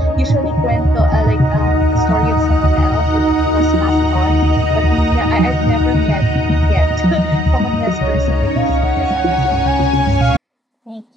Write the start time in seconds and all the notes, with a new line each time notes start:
Already playing: D#2 C#4 D#4 C#5 D#5 G#5 A#5
0.02 D#2
0.16 D#2
0.29 A#2 F#5
0.44 F#3
0.57 D#3
0.71 A#2
0.85 D#2
0.98 D#2
1.12 D#2
1.26 A#2
1.40 C#3
1.54 D#2
1.67 D#2
1.81 D#2
1.95 A#2
2.09 F#3
2.22 D#3
2.36 A#2
2.50 D#2
2.64 D#2
2.78 D#2
2.91 A#2
3.05 C#3
3.19 D#2
3.33 D#2
3.46 D#2
3.60 A#2
3.74 F#3
3.88 D#3
4.02 A#2
4.15 D#2
4.29 D#2
4.43 D#2
4.56 A#2
4.70 C#3
4.84 D#2
4.98 D#2
5.11 D#2
5.25 A#2
5.39 F#3
5.53 D#3
5.67 A#2
5.80 D#2
5.94 D#2
6.08 D#2
6.22 A#2
6.35 C#3
6.49 D#2
6.63 D#2
6.77 D#2
6.90 A#2
7.04 F#3
7.18 F#3
7.32 D#3
7.46 D#2
7.59 G#2
7.73 G#2
7.87 F#3
8.00 C#2 C#4 C#5
8.15 C#2 C#5
8.28 C#2
8.42 G#2
8.55 B2 F5
8.69 C#2
8.83 C#2 F#5 G#5
8.97 F2
9.11 G#2
9.24 F3
9.38 C#3
9.52 G#2
9.66 C#2 G#5
9.79 C#2
9.93 C#2
10.07 G#2
10.21 B2 F5